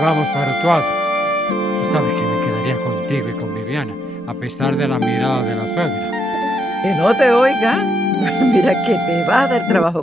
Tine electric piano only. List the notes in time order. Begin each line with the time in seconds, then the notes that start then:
Already playing: G3 A#3 D4 F4 A4
1.49 G3 A#3 D4 F4 A4
1.88 F3 A3 C4 D4 A4
4.61 F3 A3 C4 D4 A4
4.99 G3 A#3 D4 F4 A4
7.72 G3 A#3 D4 F4 G4
8.12 F3 A3 C4 D4 G4
8.21 A4
9.67 G3 A#3 C4 F4 A4